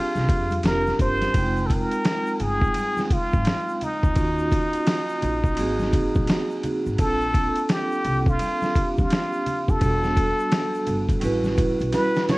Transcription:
Already playing: C4 D4 F4 G4 G#4
0.15 C2, snare, high conga, shaker
0.29 F2, kick, ride, low conga, shaker
0.51 ride, high conga, shaker
0.63 F1 C4 D4 F4 G4 A#4, snare, hi-hat pedal, ride, shaker
0.87 snare, shaker
0.99 G1 C5, kick, ride, low conga, shaker
1.21 snare, ride, high conga, shaker
1.32 F1 G#3 C4 D#4 F4, kick, ride, shaker
1.36 G5
1.56 shaker
1.66 A4, kick, shaker
1.70 A#4, ride
1.91 ride, shaker
2.04 snare, hi-hat pedal, ride, shaker
2.27 shaker
2.40 G1 G#4, ride, low conga, shaker
2.62 kick, shaker
2.74 ride, high conga, shaker
2.97 snare, high conga, shaker
3.10 F4, kick, ride, low conga, shaker
3.33 G#1, kick, high conga, shaker
3.45 snare, hi-hat pedal, ride, shaker
3.69 shaker
3.81 D#4, ride, low conga, shaker
4.03 D2, kick, shaker
4.14 D#2 A#3 C#4 D#4 F4, kick, ride, shaker
4.19 F#4
4.39 shaker
4.51 kick, ride, shaker
4.73 ride, shaker
4.86 snare, hi-hat pedal, ride, shaker
5.09 shaker
5.22 A#1, ride, low conga, shaker
5.44 kick, shaker
5.55 G#1 A#3 C4 D#4 F#4, ride, high conga, shaker
5.60 G#4
5.79 snare, high conga, shaker
5.93 kick, ride, low conga, shaker
6.15 A#1, kick, high conga, shaker
6.27 snare, hi-hat pedal, ride, shaker
6.51 shaker
6.63 ride, low conga, shaker
6.86 G#1, shaker
6.96 A#1 A#3 C4 D4 F4 A4, kick, ride, shaker
7.01 A4
7.21 shaker
7.34 kick, ride, shaker
7.56 ride, shaker
7.69 G4, snare, hi-hat pedal, ride, shaker
7.92 shaker
8.05 C2, ride, low conga, shaker
8.26 F4, kick, shaker
8.39 ride, high conga, shaker
8.62 snare, high conga, shaker
8.74 A#3 C4 D4 F4 G4, kick, ride, low conga, shaker
8.98 D2 F4, kick, high conga, shaker
9.10 snare, hi-hat pedal, ride, shaker
9.33 shaker
9.46 ride, low conga, shaker
9.68 F1 A4, kick, shaker
9.79 E1 G3 B3 D4 F#4, kick, ride, shaker
9.84 A4
10.03 snare, shaker
10.16 kick, ride, shaker
10.39 shaker
10.51 snare, hi-hat pedal, ride, shaker
10.74 shaker
10.87 G1, ride, low conga, shaker
11.09 kick, ride, shaker
11.20 A1 G3 C#4 E4 F#4, ride, high conga, shaker
11.24 B4
11.44 snare, high conga, shaker
11.57 kick, ride, low conga, shaker
11.80 B1, ride, high conga, shaker
11.93 B4, snare, hi-hat pedal, ride, shaker
12.15 snare, shaker
12.29 C#5, snare, ride, low conga, shaker

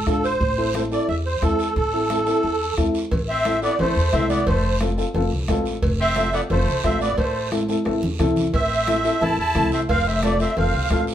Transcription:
0.06 A1 D4 F4 A4, bombo low, bombo rim, high conga, short guiro
0.24 C5, short guiro
0.40 A1, bombo low, high conga, long guiro
0.57 C4 E4 A4
0.74 C4 E4 A4 C5, bombo rim, high conga, short guiro
0.91 C4 E4 A4 D5, short guiro
1.08 E2 E5, high conga, long guiro
1.26 C5
1.42 E2 C4 E4 A4, bombo low, bombo rim, high conga, short guiro
1.59 short guiro
1.76 A1 A4, bombo low, long guiro
1.93 C4 E4 A4
2.09 C4 E4 A4, bombo rim, high conga, short guiro
2.26 C4 E4 A4, short guiro
2.43 E2, high conga, long guiro
2.77 E2 C4 E4 A4, bombo low, bombo rim, high conga, short guiro
2.95 short guiro
3.11 A1, bombo low, cowbell, high conga, low conga, long guiro
3.29 C4 E5
3.45 C4 E4 A4, bombo rim, cowbell, high conga, short guiro
3.62 B3 C4 E4 A4 D5, short guiro
3.79 A1 A3 C4 E4 A4 C5, cowbell, high conga, low conga, long guiro
3.96 E2
4.13 C2 C4 E4 A4 E5, bombo low, bombo rim, cowbell, high conga, low timbale, short guiro
4.29 B3 D5, high conga, short guiro
4.47 F1 A3 C5, bombo low, cowbell, high conga, low conga, long guiro
4.80 C4 F4 A4, bombo rim, cowbell, high conga, short guiro
4.97 C4 F4 A4, short guiro
5.14 F1 C4 F4 A4, cowbell, high conga, low conga, long guiro
5.31 C2
5.48 A1 C4 F4 A4, bombo low, bombo rim, cowbell, high conga, low timbale, short guiro
5.65 high conga, short guiro
5.82 F1, bombo low, cowbell, high conga, long guiro
6.00 C4 E5
6.16 C4 F4 A4, bombo rim, cowbell, high conga, short guiro
6.33 B3 C4 F4 A4 D5, short guiro
6.50 F1 A3 C4 F4 A4 C5, cowbell, high conga, low conga, long guiro
6.67 C2
6.84 A1 C4 F4 A4 E5, bombo low, bombo rim, cowbell, high conga, short guiro
7.01 B3 D5, short guiro
7.18 A1 A3 C5, bombo low, cowbell, high conga, long guiro
7.51 C4 E4 A4, bombo rim, cowbell, high conga, short guiro
7.68 C4 E4 A4, high conga, short guiro
7.85 A1 C4 E4 A4, bombo rim, cowbell, long guiro
8.03 E2, low conga
8.19 C2 C4 E4 A4, bombo low, bombo rim, cowbell, low conga, short guiro
8.36 low conga, short guiro
8.54 A1 C4 E5, bombo low, cowbell, long guiro
8.87 C4 E4 A4, bombo rim, cowbell, high conga, short guiro
9.04 C4 E4 A4, short guiro
9.21 A1 C4 E4 A4 A5, cowbell, high conga, low conga, long guiro
9.38 E2 E4 A5
9.54 C2 C4 E4 A4, bombo low, bombo rim, cowbell, high conga, low conga, short guiro
9.72 C4 E5, high conga, short guiro
9.89 F1 C4 F5, bombo low, cowbell, high conga, long guiro
10.06 C4 E5
10.22 A3 C4 F4 A4 D5, bombo rim, cowbell, high conga, short guiro
10.39 C4 F4 A4 E5, short guiro
10.57 F1 C4 F4 A4 F5, cowbell, high conga, low conga, long guiro
10.74 C2
10.90 A1 C4 F4 A4, bombo low, bombo rim, cowbell, high conga, low timbale, short guiro
11.07 short guiro

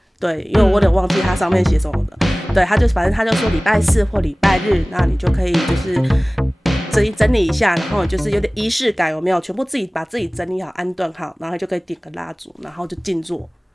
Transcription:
0.55 G1, kick
0.82 G1, kick
1.10 snare
1.24 G1
1.52 G2
1.66 G1, kick
1.93 G1
2.21 G1, snare
2.49 G1
2.77 E1, kick
3.05 E1
3.32 snare
3.46 E1
3.74 E2
3.88 E1, kick
4.16 E1
4.43 E1, snare
4.71 E1
4.99 C2, kick
5.27 C2, kick
5.54 snare
5.69 C2
5.96 C3
6.10 C2, kick
6.38 C2
6.66 C2, snare
6.93 C2
7.21 D2, kick
7.49 D2
7.77 snare
7.91 D2
8.05 kick
8.18 D3
8.32 D2, kick
8.60 D2
8.88 D2, high tom
9.02 mid tom
9.16 D2, mid tom
9.30 floor tom

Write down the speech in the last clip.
对，因为我有点忘记它上面写什么的。嗯、对，他就反正他就说礼拜四或礼拜日，那你就可以就是整理整理一下，然后就是有点仪式感，有没有？全部自己把自己整理好、安顿好，然后就可以点个蜡烛，然后就静坐。